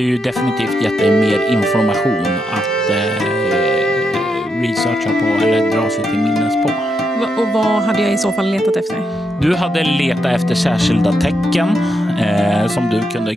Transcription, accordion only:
X:1
M:7/8
L:1/16
Q:1/4=95
K:Flyd
V:1 name="Accordion"
z2 g2 f2 e4 d4 | c12 z2 | z2 f2 e4 d2 f4 | e12 z2 |
A,3 B, C3 A, B,2 A,3 B, | C3 E D2 E3 G F3 E |]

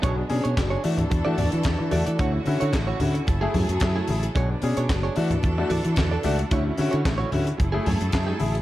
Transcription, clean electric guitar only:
X:1
M:4/4
L:1/16
Q:1/4=111
K:Bdor
V:1 name="Clean electric guitar"
[DGc]2 z [DGc] z [DGc]2 z2 [FAd] [FAd] z3 [FAd] [FAd] | [EFc]2 z [EFc] z [EFc]2 z2 [A,EG] [A,EG] z2 [A,EG]2 z | [DGc]2 z [DGc] z [DGc]2 z3 [FAd]2 z [FAd] [FAd] z | [EFc]2 z [EFc] z [EFc]2 z2 [A,EG] [A,EG] z2 [A,EG]2 z |]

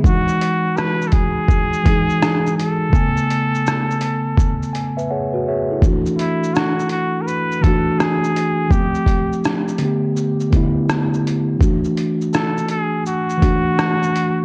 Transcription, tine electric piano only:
X:1
M:4/4
L:1/16
Q:"Swing 16ths" 1/4=83
K:Alyd
V:1 name="Tine electric piano"
z16 | z8 z2 g [Be] [Gcf] [FB] [Gce] [EA]- | [K:A] [EA] z12 z3 | z16 |
z16 |]
V:2 name="Tine electric piano"
[E,G,DF]8 z2 [E,G,DG]6 | [C,A,B,g]8 z8 | [K:A] [E,A,DF]8 z2 [E,A,DF]6 | [=F,A,B,=C=G]6 [D,A,B,G]4 [D,A,B,E]6 |
[E,A,DF]8 z2 [E,A,DF]6 |]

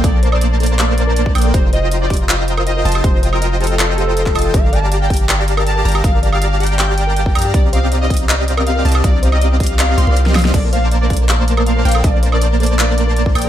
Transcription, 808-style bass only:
X:1
M:4/4
L:1/16
Q:1/4=160
K:Bb
V:1 name="808-style bass" clef=bass
B,,,12- B,,,2 B,,,2 | z12 z2 F,,,2 | F,,,12- F,,,2 F,,,2 | G,,,12- G,,,2 G,,,2 |
G,,,12- G,,,2 G,,2 | C,,12- C,,2 C,,2 | C,,8- C,,2 C,, C,,4- C,, | B,,,12- B,,,2 B,,,2 |
B,,,12- B,,,2 B,,,2 |]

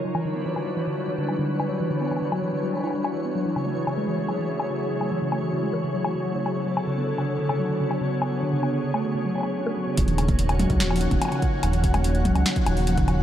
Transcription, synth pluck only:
X:1
M:4/4
L:1/16
Q:1/4=145
K:Cblyd
V:1 name="Synth pluck" clef=bass
^F, =E, =D, =B, E, D, F, E, D, F, E, D, F, D, F, D, | ^F, =E, =D, =B, E, D, F, E, D, F, E, =E =G, =D E, B, | G, _F, D, =A, F, D, _A, F, D, G, F, D, G, D, G, D, | G, _F, D, =A, F, D, _A, F, D, G, F, D, G, D, ^F, ^C, |
^F, =D, ^C, =B, D, C, =A, D, C, F, D, C, F, C, F, C, | ^F, =D, ^C, =B, D, C, =A, D, C, F, D, F, ^C A, F, C, | F, E, D, B, E, D, G, E, D, F, E, D, F, D, F, D, | F, E, D, B, E, D, G, E, D, F, E, D, F, D, F, D, |]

